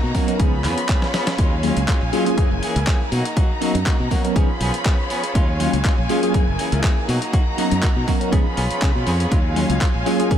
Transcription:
Already playing: D#4 A#5
0.03 B2 A#3 D#4 F#4
0.14 F#3 A#3 B3 C#4 D#4 F#4 A#4, kick, open hi-hat
0.27 F#3 A#3 B3 C#4 D#4 F#4 A#4, closed hi-hat
0.39 C#2 F3 B3 C#4 D#4 F4 G#4 C#5 B5, kick, closed hi-hat
0.64 F2 F3 B3 C#4 G#4, clap, open hi-hat
0.78 closed hi-hat
0.89 F3 B3 C#4 G#4, kick, clap, closed hi-hat
1.02 snare
1.13 F3 B3 C#4 G#4, snare, open hi-hat
1.27 B3 C#4 G#4, snare, closed hi-hat
1.38 D#2 F#3 G#3 C#4 F4 F5 G#5, kick, closed hi-hat
1.63 F#3 G#3 A#3 C#4 F4 G#4, open hi-hat
1.77 C#2, closed hi-hat
1.88 F#3 G#3 C#4 F4, kick, clap, closed hi-hat
2.01 A#1 G#3 C#4 F4
2.12 F#3 G#3 A#3 C#4 F4 G#4, open hi-hat
2.25 F#3 G#3 A#3 C#4 F4 G#4, closed hi-hat
2.37 F#2 E3 F#3 A#3 C#4 E4 G#4 A#4, kick, closed hi-hat
2.51 F#1
2.62 E3 A#3 C#4 G#4, open hi-hat
2.76 C#2, closed hi-hat
2.87 E3 A#3 C#4 G#4, kick, clap, closed hi-hat
3.11 B2 F#3 A#3 D#4 F#4 A#5, open hi-hat
3.25 A#3 D#4 F#4, closed hi-hat
3.36 F#3 A#3 D#4 F#4, kick, closed hi-hat
3.61 F#3 A#3 B3 C#4 D#4 F#4 A#4, open hi-hat
3.75 F#2, closed hi-hat
3.86 F#3 A#3 D#4 F#4, kick, clap, closed hi-hat
3.99 B2 A#3 D#4 F#4
4.11 F#3 A#3 B3 C#4 D#4 F#4 A#4, kick, open hi-hat
4.24 F#3 A#3 B3 C#4 D#4 F#4 A#4, closed hi-hat
4.36 C#2 F3 B3 C#4 D#4 F4 G#4 C#5 B5, kick, closed hi-hat
4.60 B1 F3 B3 C#4 G#4, open hi-hat
4.74 closed hi-hat
4.85 F3 B3 C#4 G#4, kick, clap, closed hi-hat
5.10 F3 B3 C#4 G#4, open hi-hat
5.23 B3 C#4 G#4, closed hi-hat
5.35 D#2 F#3 G#3 C#4 F4 F5 G#5, kick, closed hi-hat
5.59 F#3 G#3 A#3 C#4 F4 G#4, open hi-hat
5.73 C#2, closed hi-hat
5.84 F#3 G#3 C#4 F4, kick, clap, closed hi-hat
5.97 A#1 G#3 F4
6.09 F#3 G#3 A#3 C#4 F4 G#4, open hi-hat
6.22 F#3 A#3 C#4 F4 G#4, closed hi-hat
6.34 F#2 E3 F#3 A#3 C#4 E4 G#4 A#4, kick, closed hi-hat
6.47 F#1
6.59 E3 A#3 C#4 G#4, open hi-hat
6.72 C#2, closed hi-hat
6.83 E3 A#3 C#4 G#4, kick, clap, closed hi-hat
7.08 B2 F#3 A#3 D#4 F#4 A#5, open hi-hat
7.21 A#3 D#4 F#4, closed hi-hat
7.33 F#3 A#3 D#4 F#4, kick, closed hi-hat
7.57 F#3 A#3 B3 C#4 D#4 F#4 A#4, open hi-hat
7.71 F#2, closed hi-hat
7.82 F#3 A#3 D#4 F#4, kick, clap, closed hi-hat
7.96 B2 A#3 D#4 F#4
8.07 F#3 A#3 B3 C#4 D#4 F#4 A#4, kick, open hi-hat
8.20 F#3 A#3 B3 C#4 D#4 F#4 A#4, closed hi-hat
8.32 C#2 F3 B3 C#4 D#4 F4 G#4 C#5 B5, kick, closed hi-hat
8.46 muted fingered electric bass stroke
8.57 B1 F3 B3 C#4 G#4, open hi-hat
8.71 closed hi-hat
8.81 C#3 F3 B3 C#4 G#4, kick, clap, closed hi-hat
8.95 B2
9.06 F2 F3 B3 C#4 G#4, open hi-hat
9.20 B3 C#4 G#4, closed hi-hat
9.31 D#2 F#3 G#3 C#4 F4 F5 G#5, kick, closed hi-hat
9.56 F#3 G#3 A#3 C#4 F4 G#4, open hi-hat
9.70 C#2, closed hi-hat
9.81 F#3 G#3 C#4 F4, kick, clap, closed hi-hat
9.94 A#1 G#3 C#4 F4
10.05 F#3 G#3 A#3 C#4 F4 G#4, open hi-hat
10.19 F#3 G#3 A#3 C#4 F4 G#4, closed hi-hat
10.31 F#2 E3 A#3 C#4 E4 G#4 A#4, kick, closed hi-hat

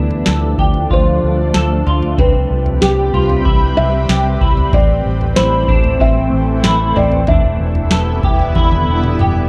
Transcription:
Already playing: D2 F3 A3 D4 D5
0.11 floor tom
0.26 D2 A4, snare
0.58 D2 G4, kick, floor tom
0.74 floor tom
0.91 D2 F4 C5, kick
1.23 D2
1.54 D2 A4, snare
1.87 D2 F4, floor tom
2.02 floor tom
2.18 C2 C3 G3 C4 G4 B4, kick, floor tom
2.51 C2
2.66 floor tom
2.81 C2 G4, snare
3.14 C2 F4, floor tom
3.29 floor tom
3.45 C2 E4, kick
3.77 C2 E5
4.09 C2 G4, snare
4.41 C2 E4, kick, floor tom
4.57 floor tom
4.72 A1 E3 A3 C4 D5, kick, floor tom
5.06 A1
5.21 floor tom
5.36 A1 E4 C5, snare
5.68 A1 D4, kick, floor tom
5.84 floor tom
6.00 A1 C4 E5, kick
6.32 A1
6.64 A1 E4, snare
6.96 A1 C4 D5, floor tom
7.12 floor tom
7.27 E1 D3 E3 G3 B3 D4 E4 E5, kick, floor tom
7.60 E1
7.75 floor tom
7.91 E1 A4, snare
8.23 E1 G4, kick, floor tom
8.39 floor tom
8.55 E1 E4, kick, high tom
8.72 high tom
8.88 E1
9.04 mid tom
9.19 E1 G4, mid tom

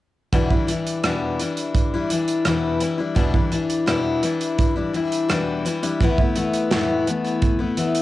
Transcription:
0.32 E2 B2 E3 G3 D4 E4, kick, closed hi-hat
0.50 E3 G3 D4 E4, kick
0.67 E3 G3 D4 E4, closed hi-hat
0.87 closed hi-hat
1.03 E2 B2 E3 G3 D4 E4, cross-stick, closed hi-hat
1.40 E3 G3 D4 E4, closed hi-hat
1.57 closed hi-hat
1.75 kick, closed hi-hat
1.94 E3 G3 D4 E4
2.10 E3 G3 D4 E4, closed hi-hat
2.28 closed hi-hat
2.45 E2 B2 E3 G3 D4 E4, cross-stick, closed hi-hat
2.81 E3 G3 D4 E4, closed hi-hat
2.98 E3 G3 D4 E4
3.15 E2 B2 E3 G3 D4 E4, kick, closed hi-hat
3.33 E3 G3 D4 E4, kick
3.51 E3 G3 D4 E4, closed hi-hat
3.70 closed hi-hat
3.86 E2 B2 E3 G3 D4 E4, cross-stick, closed hi-hat
4.22 E3 G3 D4 E4, closed hi-hat
4.41 closed hi-hat
4.58 kick, closed hi-hat
4.75 E3 G3 D4 E4
4.93 E3 G3 D4 E4, closed hi-hat
5.12 closed hi-hat
5.28 E2 B2 E3 G3 D4 E4, cross-stick, closed hi-hat
5.65 E3 G3 D4 E4, closed hi-hat
5.83 E3 G3 D4 E4, closed hi-hat
6.01 A2 E3 A3 B3 E4, kick, closed hi-hat
6.18 A3 B3 E4, kick
6.35 E3 A3 B3 E4, closed hi-hat
6.53 closed hi-hat
6.70 A2 E3 A3 B3 E4, snare, closed hi-hat
7.07 E3 A3 B3 E4, closed hi-hat
7.25 closed hi-hat
7.42 kick, closed hi-hat
7.59 A3 B3 E4
7.77 E3 A3 B3 E4, closed hi-hat
7.95 closed hi-hat

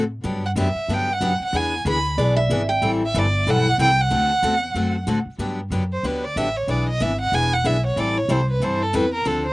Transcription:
Already playing: A2
0.24 G2 D3 F#3 B3 D4 G4
0.46 F#5
0.56 F#2 D3 F#3 B3 D4 G4
0.60 E5
0.75 muted upright bass stroke
0.88 G2 D3 F#3 B3 D4 G4
0.93 G5
1.13 F#5
1.21 F#2 D3 F#3 B3 D4 G4
1.40 muted upright bass stroke
1.45 F#5
1.53 E2 E3 B3 D4 G#4 G#5
1.85 D2 E3 B3 D4 G#4
1.89 B5
2.18 B1 E3 B3 D4 G#4 D5
2.36 E5
2.50 G#1 E3 B3 D4 G#4
2.69 G5
2.82 A1 E3 G3 C4 E4 A4
3.06 E5
3.14 G1 E3 G3 C4 E4 A4
3.19 D5
3.47 B1 E3 G3 C4 E4 A4 F#5
3.78 C2 E3 G3 C4 E4 A4 G5
4.01 F#5
4.10 D2 D3 A3 C4 F#4 A4
4.43 E2 D3 A3 C4 F#4 A4
4.75 F#2 D3 A3 C4 F#4 A4
5.07 A2 D3 A3 C4 F#4 A4
5.26 muted upright bass stroke
5.38 G2 D3 F#3 B3 D4 G4
5.70 F#2 D3 F#3 B3 D4 G4
5.92 C5
6.03 D2 D3 F#3 B3 D4 G4 B4
6.24 D5
6.36 A1 D3 F#3 B3 D4 G4 E5
6.56 C#5
6.67 B1 E3 B3 D4 G#4 D5
6.89 D#5
7.00 G#1 E3 B3 D4 G#4 E5
7.21 F#5
7.32 E1 E3 B3 D4 G#4 G#5
7.53 F#5
7.64 B1 E3 B3 D4 G#4 E5
7.86 C#5
7.96 A1 E3 G3 C4 E4 A4 D5
8.18 C#5
8.29 C2 E3 G3 C4 E4 A4 C5
8.51 B4
8.60 G2 E3 G3 C4 E4 A4 C5
8.82 A4
8.93 E2 E3 G3 C4 E4 A4 B4
9.14 A#4
9.25 D2 D3 F3 C4 D4 A4
9.46 C5

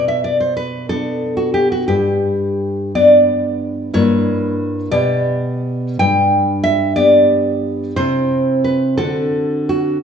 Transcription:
Already playing: B2
0.08 E5
0.24 D5
0.40 C5
0.57 B4
0.89 B3 D4 A4
1.37 F#4
1.54 G4
1.72 F#4
1.88 G2 G4
2.95 B3 D4 D5
3.94 G2 A#3 E4 C#5
4.91 B2 B3 G4 D5
5.99 G2 G5
6.64 E5
6.96 B3 G4 D5
7.96 C3 C4 E4 C5
8.64 B4
8.97 D3 C4 F#4 A4
9.69 F#4

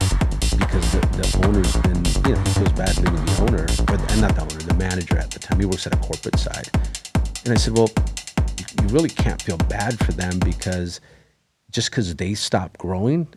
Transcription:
0.01 G2, open hi-hat
0.11 G1, closed hi-hat
0.21 kick, closed hi-hat
0.31 G#1, closed hi-hat
0.42 A#1, open hi-hat
0.52 A#1, closed hi-hat
0.62 kick, clap, closed hi-hat
0.72 A#1, closed hi-hat
0.82 A#1, open hi-hat
0.93 A#1, closed hi-hat
1.03 kick, closed hi-hat
1.13 G1, closed hi-hat
1.23 G1, open hi-hat
1.33 G1, closed hi-hat
1.44 kick, clap, closed hi-hat
1.54 A#1, closed hi-hat
1.64 A#1, open hi-hat
1.74 A#1, closed hi-hat
1.84 kick, closed hi-hat
1.95 G1, closed hi-hat
2.05 G1, open hi-hat
2.15 G1, closed hi-hat
2.25 kick, clap, closed hi-hat
2.35 G2, closed hi-hat
2.46 G2, open hi-hat
2.56 G2, closed hi-hat
2.66 kick, closed hi-hat
2.76 G1, closed hi-hat
2.86 G1, open hi-hat
2.97 G1, closed hi-hat
3.07 kick, clap, closed hi-hat
3.17 G1, closed hi-hat
3.27 G2, open hi-hat
3.37 G1, closed hi-hat
3.48 kick, closed hi-hat
3.58 G#1, closed hi-hat
3.68 A#1, open hi-hat
3.78 A#1, closed hi-hat
3.88 kick, clap, closed hi-hat
3.99 G1, closed hi-hat
4.09 G1, open hi-hat
4.19 G1, closed hi-hat
4.29 kick, closed hi-hat
4.40 closed hi-hat
4.50 closed hi-hat
4.60 closed hi-hat
4.70 kick, closed hi-hat
4.80 closed hi-hat
4.91 closed hi-hat
5.01 closed hi-hat
5.11 kick, closed hi-hat
5.21 closed hi-hat
5.31 closed hi-hat
5.42 closed hi-hat
5.52 kick, closed hi-hat
5.62 closed hi-hat
5.72 closed hi-hat
5.82 closed hi-hat
5.93 kick, closed hi-hat
6.03 closed hi-hat
6.13 closed hi-hat
6.23 closed hi-hat
6.33 kick, closed hi-hat
6.44 closed hi-hat
6.54 closed hi-hat
6.64 closed hi-hat
6.74 kick, closed hi-hat
6.84 closed hi-hat
6.95 closed hi-hat
7.05 closed hi-hat
7.15 kick, closed hi-hat
7.25 closed hi-hat
7.35 closed hi-hat
7.46 closed hi-hat
7.56 kick, closed hi-hat
7.66 closed hi-hat
7.76 closed hi-hat
7.86 closed hi-hat
7.97 kick, closed hi-hat
8.07 closed hi-hat
8.17 closed hi-hat
8.27 closed hi-hat
8.37 kick, closed hi-hat
8.48 closed hi-hat
8.58 closed hi-hat
8.68 closed hi-hat
8.78 kick, closed hi-hat
8.89 closed hi-hat
8.99 closed hi-hat
9.09 closed hi-hat
9.19 kick, closed hi-hat
9.29 closed hi-hat
9.40 closed hi-hat
9.50 closed hi-hat
9.60 kick, closed hi-hat
9.70 closed hi-hat
9.80 closed hi-hat
9.91 closed hi-hat
10.01 kick, closed hi-hat
10.11 closed hi-hat
10.21 closed hi-hat
10.31 closed hi-hat
10.42 kick, closed hi-hat
10.52 closed hi-hat
10.62 closed hi-hat
10.72 closed hi-hat

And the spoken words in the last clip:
because the the owner's been, you know, he feels bad leaving the owner or the, and not the owner, the manager at the time. He works at a corporate side, and I said, well, you, you really can't feel bad for them because just because they stopped growing.